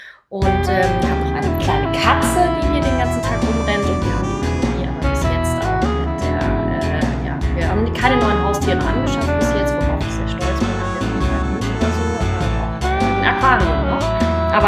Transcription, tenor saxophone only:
0, 0, Header, 1, 2, 480
1, 0, Start_track
1, 0, Tempo, 599401
1, 332, Time_signature, 4, 2, 24, 8
1, 11745, End_track
2, 0, Start_track
2, 0, Title_t, "Tenor saxophone"
2, 0, Program_c, 0, 66
2, 360, Note_on_c, 0, 67, 79
2, 502, Note_off_c, 0, 67, 0
2, 534, Note_on_c, 0, 67, 80
2, 825, Note_off_c, 0, 67, 0
2, 861, Note_on_c, 0, 67, 65
2, 1180, Note_on_c, 0, 64, 64
2, 1192, Note_off_c, 0, 67, 0
2, 1312, Note_off_c, 0, 64, 0
2, 1336, Note_on_c, 0, 67, 73
2, 1484, Note_on_c, 0, 64, 88
2, 1496, Note_off_c, 0, 67, 0
2, 2877, Note_off_c, 0, 64, 0
2, 4033, Note_on_c, 0, 61, 77
2, 4178, Note_off_c, 0, 61, 0
2, 4195, Note_on_c, 0, 64, 81
2, 4521, Note_on_c, 0, 66, 77
2, 4533, Note_off_c, 0, 64, 0
2, 4683, Note_on_c, 0, 68, 68
2, 4695, Note_off_c, 0, 66, 0
2, 4824, Note_off_c, 0, 68, 0
2, 4850, Note_on_c, 0, 64, 66
2, 5763, Note_off_c, 0, 64, 0
2, 6446, Note_on_c, 0, 68, 101
2, 6894, Note_off_c, 0, 68, 0
2, 6936, Note_on_c, 0, 66, 71
2, 7090, Note_on_c, 0, 64, 70
2, 7102, Note_off_c, 0, 66, 0
2, 7260, Note_on_c, 0, 61, 73
2, 7272, Note_off_c, 0, 64, 0
2, 7391, Note_off_c, 0, 61, 0
2, 7424, Note_on_c, 0, 62, 85
2, 8018, Note_off_c, 0, 62, 0
2, 10276, Note_on_c, 0, 67, 98
2, 10758, Note_on_c, 0, 66, 80
2, 10770, Note_off_c, 0, 67, 0
2, 10898, Note_off_c, 0, 66, 0
2, 10930, Note_on_c, 0, 64, 83
2, 11079, Note_on_c, 0, 61, 80
2, 11091, Note_off_c, 0, 64, 0
2, 11231, Note_on_c, 0, 64, 100
2, 11243, Note_off_c, 0, 61, 0
2, 11745, Note_off_c, 0, 64, 0
2, 11745, End_track
0, 0, End_of_file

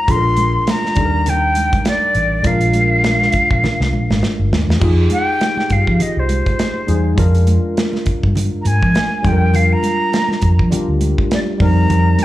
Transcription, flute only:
0, 0, Header, 1, 2, 480
1, 0, Start_track
1, 0, Tempo, 590551
1, 70, Time_signature, 4, 2, 24, 8
1, 9954, End_track
2, 0, Start_track
2, 0, Title_t, "Flute"
2, 0, Program_c, 0, 73
2, 0, Note_on_c, 0, 82, 101
2, 90, Note_on_c, 0, 84, 113
2, 102, Note_off_c, 0, 82, 0
2, 573, Note_on_c, 0, 82, 103
2, 585, Note_off_c, 0, 84, 0
2, 1052, Note_on_c, 0, 79, 106
2, 1064, Note_off_c, 0, 82, 0
2, 1522, Note_off_c, 0, 79, 0
2, 1526, Note_on_c, 0, 74, 93
2, 2006, Note_on_c, 0, 77, 95
2, 2018, Note_off_c, 0, 74, 0
2, 3440, Note_off_c, 0, 77, 0
2, 4166, Note_on_c, 0, 79, 107
2, 4653, Note_on_c, 0, 77, 89
2, 4665, Note_off_c, 0, 79, 0
2, 4894, Note_on_c, 0, 75, 88
2, 4906, Note_off_c, 0, 77, 0
2, 5036, Note_on_c, 0, 72, 74
2, 5048, Note_off_c, 0, 75, 0
2, 5744, Note_off_c, 0, 72, 0
2, 7004, Note_on_c, 0, 82, 60
2, 7048, Note_on_c, 0, 80, 93
2, 7060, Note_off_c, 0, 82, 0
2, 7532, Note_on_c, 0, 79, 79
2, 7544, Note_off_c, 0, 80, 0
2, 7768, Note_on_c, 0, 77, 87
2, 7780, Note_off_c, 0, 79, 0
2, 7907, Note_on_c, 0, 82, 102
2, 7919, Note_off_c, 0, 77, 0
2, 8618, Note_off_c, 0, 82, 0
2, 9212, Note_on_c, 0, 74, 83
2, 9264, Note_off_c, 0, 74, 0
2, 9455, Note_on_c, 0, 82, 99
2, 9951, Note_off_c, 0, 82, 0
2, 9954, End_track
0, 0, End_of_file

